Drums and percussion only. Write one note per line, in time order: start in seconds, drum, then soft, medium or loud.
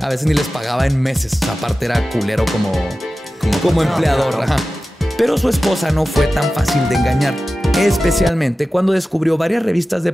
0.01 closed hi-hat soft
0.11 closed hi-hat medium
0.27 kick medium
0.27 closed hi-hat soft
0.37 snare loud
0.37 clap medium
0.37 closed hi-hat medium
0.53 closed hi-hat soft
0.63 closed hi-hat medium
0.80 kick loud
0.80 closed hi-hat medium
0.90 closed hi-hat medium
1.06 closed hi-hat soft
1.16 kick medium
1.16 closed hi-hat medium
1.32 kick medium
1.32 closed hi-hat medium
1.42 snare loud
1.42 clap medium
1.42 closed hi-hat medium
1.59 closed hi-hat medium
1.69 kick medium
1.69 closed hi-hat medium
1.85 closed hi-hat soft
1.95 kick loud
1.95 closed hi-hat medium
2.11 closed hi-hat medium
2.21 closed hi-hat medium
2.38 kick medium
2.38 closed hi-hat medium
2.47 snare loud
2.47 clap medium
2.47 closed hi-hat medium
2.64 closed hi-hat soft
2.74 kick medium
2.74 closed hi-hat medium
2.91 closed hi-hat soft
3.00 closed hi-hat medium
3.17 closed hi-hat soft
3.26 closed hi-hat medium
3.43 kick medium
3.43 closed hi-hat medium
3.53 snare loud
3.53 clap medium
3.53 closed hi-hat medium
3.69 kick medium
3.69 closed hi-hat medium
3.79 closed hi-hat medium
3.96 closed hi-hat soft
4.05 kick loud
4.05 closed hi-hat medium
4.22 closed hi-hat medium
4.32 closed hi-hat medium
4.48 kick medium
4.48 closed hi-hat soft
4.58 snare loud
4.58 clap medium
4.58 closed hi-hat medium
4.75 closed hi-hat soft
4.84 closed hi-hat medium
5.01 kick medium
5.01 closed hi-hat medium
5.11 closed hi-hat medium
5.27 closed hi-hat soft
5.37 kick medium
5.37 closed hi-hat medium
5.53 kick medium
5.53 snare medium
5.53 closed hi-hat medium
5.63 snare loud
5.63 clap medium
5.63 closed hi-hat medium
5.80 closed hi-hat medium
5.90 kick medium
5.90 closed hi-hat medium
6.06 snare medium
6.06 closed hi-hat soft
6.16 kick loud
6.16 closed hi-hat medium
6.16 tambourine medium
6.32 closed hi-hat medium
6.42 closed hi-hat medium
6.42 tambourine medium
6.59 kick loud
6.59 closed hi-hat medium
6.68 snare loud
6.68 clap medium
6.68 closed hi-hat medium
6.68 tambourine loud
6.85 closed hi-hat soft
6.95 kick medium
6.95 open hi-hat medium
6.95 tambourine medium
7.12 closed hi-hat medium
7.21 closed hi-hat medium
7.21 tambourine medium
7.38 closed hi-hat medium
7.48 closed hi-hat medium
7.48 tambourine medium
7.64 kick loud
7.64 closed hi-hat medium
7.74 snare loud
7.74 clap loud
7.74 closed hi-hat medium
7.74 tambourine loud
7.90 kick loud
7.90 closed hi-hat medium
8.01 open hi-hat medium
8.17 closed hi-hat soft
8.27 kick loud
8.27 closed hi-hat medium
8.27 tambourine medium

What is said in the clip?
A veces ni les pagaba en meses. O sea, aparte era culero como, como, empleador. Pero su esposa no fue tan fácil de engañar, especialmente cuando descubrió varias revistas de